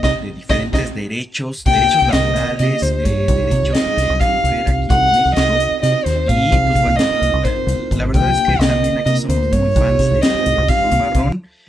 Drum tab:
CC |-------|x------|-------|-------|
HH |-------|-xxxxxx|xxxxxxx|xxxxxxx|
SD |o-oo---|--oo---|--ooo--|--o-oo-|
BD |o-oo---|o-----o|oo--o-o|o-----o|

CC |-------|-------|-------|
HH |xxxxxxx|xxxxxxx|xxxxxxx|
SD |--o----|--o----|-oo-o--|
BD |oo--o-o|o-----o|oo--o-o|